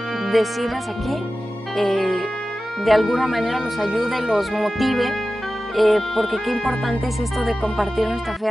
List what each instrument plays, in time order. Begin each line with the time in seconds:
Already playing: upright bass A#2, grand piano G3 A#3 C4 D#4 F4 G4 D5, tenor saxophone A#3, string section A#4 D5 G5 D6
0.68 upright bass G#2
0.73 tenor saxophone F4
0.95 grand piano G#3 C4, string section A#5
0.99 upright bass A#2, grand piano C#4, string section F5 C#6
1.06 grand piano F4
1.66 tenor saxophone G4
1.96 tenor saxophone G#4
2.59 tenor saxophone A#4
2.84 upright bass D#2, grand piano E3, string section D#6
2.88 grand piano A#3 C#4, string section C#5 E5 G5
2.95 grand piano E4
4.45 tenor saxophone G#4, muted upright bass stroke
4.75 upright bass G#1, grand piano G#3 A#3 C4, string section A#4 A#5 C6
5.42 tenor saxophone G4
5.72 tenor saxophone F4
6.38 tenor saxophone G#4
6.63 upright bass C2, grand piano A#3 D4
7.31 tenor saxophone G4
7.61 tenor saxophone F4
8.24 tenor saxophone E4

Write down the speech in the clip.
decirles aquí eh, de alguna manera los ayude, los motive, eh, porque qué importante es esto de compartir nuestra fe